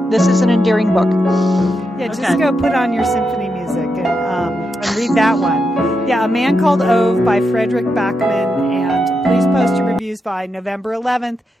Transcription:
0.00 0.13 C#2 medium
0.00 0.14 F3 soft
0.00 0.15 B3 soft
0.00 0.15 C#4 soft
0.00 0.14 G#4 medium
0.00 0.14 B4 soft
0.00 0.19 F5 medium
0.17 1.54 F#2 medium
0.17 1.55 E4 medium
0.17 1.55 A4 medium
0.17 0.84 C#5 medium
0.87 1.56 F#3 soft
0.87 1.55 A3 soft
0.87 1.56 E5 soft
1.25 2.60 F4 soft
1.25 2.60 G#4 soft
1.25 2.68 C#5 medium
1.58 2.94 C#2 medium
2.27 2.95 F3 soft
2.27 2.95 B3 soft
2.27 2.96 C#4 soft
2.63 2.99 F5 medium
2.97 4.33 D2 medium
2.97 4.35 A4 medium
2.97 4.04 B4 medium
2.97 3.64 F#5 medium
3.67 4.35 A3 soft
3.67 4.35 B3 soft
3.67 4.36 D4 soft
4.05 5.40 G#4 medium
4.05 5.40 B4 medium
4.05 5.47 F5 medium
4.38 5.73 C#2 medium
5.08 5.75 F3 soft
5.08 5.75 B3 soft
5.08 5.76 C#4 medium
5.42 5.78 G#5 medium
5.76 7.12 C#2 medium
5.76 6.46 E4 medium
5.76 6.81 A4 medium
5.76 6.42 C#5 medium
6.46 7.14 F#3 soft
6.46 7.14 A3 soft
6.46 7.14 E4 medium
6.81 8.18 F#4 medium
6.81 8.18 A4 medium
6.81 8.25 C#5 medium
7.16 8.51 B2 medium
7.85 8.53 A3 soft
7.85 8.53 B3 soft
7.85 8.53 D4 medium
8.21 9.57 G#4 medium
8.21 9.57 B4 medium
8.21 8.92 E5 medium
8.55 9.92 C#3 medium
8.90 9.26 F#5 medium
9.24 9.93 F#3 soft
9.24 9.93 B3 soft
9.24 9.94 C#4 soft
9.24 9.61 E5 medium
9.60 9.99 G#4 medium
9.60 9.99 B4 medium
9.60 9.99 F5 medium
9.95 9.99 C#3 medium

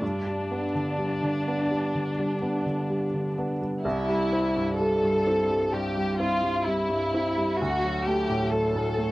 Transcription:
0.01 1.90 G2 medium
0.01 3.65 D4 soft
0.27 0.64 G3 soft
0.51 0.72 B3 soft
0.51 0.72 D4 soft
0.75 1.13 D3 soft
0.98 1.36 G3 soft
1.22 1.60 D3 soft
1.47 1.68 B3 soft
1.47 1.68 D4 soft
1.71 2.08 G3 soft
1.95 2.32 D3 soft
2.19 2.56 G3 soft
2.42 2.63 B3 soft
2.42 2.64 D4 soft
2.66 3.04 D3 soft
2.90 3.28 G3 soft
3.14 3.52 D3 soft
3.38 3.59 B3 soft
3.38 3.59 D4 soft
3.61 3.85 G3 soft
3.84 5.69 C2 medium
3.84 4.75 E4 medium
4.09 4.46 G3 soft
4.33 4.53 C4 soft
4.33 4.54 E4 soft
4.56 4.94 G2 soft
4.79 5.17 G3 medium
4.79 5.73 A4 medium
5.03 5.41 G2 soft
5.27 5.47 C4 soft
5.27 5.48 E4 soft
5.50 5.87 G3 soft
5.73 6.10 G2 medium
5.73 6.19 G4 medium
5.97 6.34 G3 medium
6.20 6.41 C4 soft
6.20 6.41 E4 soft
6.20 6.66 F4 medium
6.43 6.80 G2 soft
6.66 7.04 G3 soft
6.66 7.59 E4 medium
6.90 7.27 G2 soft
7.14 7.34 C4 soft
7.14 7.35 E4 medium
7.37 7.60 G3 soft
7.59 9.12 D2 medium
7.59 8.06 F#4 medium
7.84 8.20 F#3 soft
8.06 8.27 A3 soft
8.06 8.52 G4 medium
8.06 8.28 A4 medium
8.29 8.66 A2 soft
8.52 8.89 F#3 soft
8.52 9.12 A4 medium
8.75 9.12 A2 soft
8.98 9.12 A3 soft
8.98 9.12 A4 soft

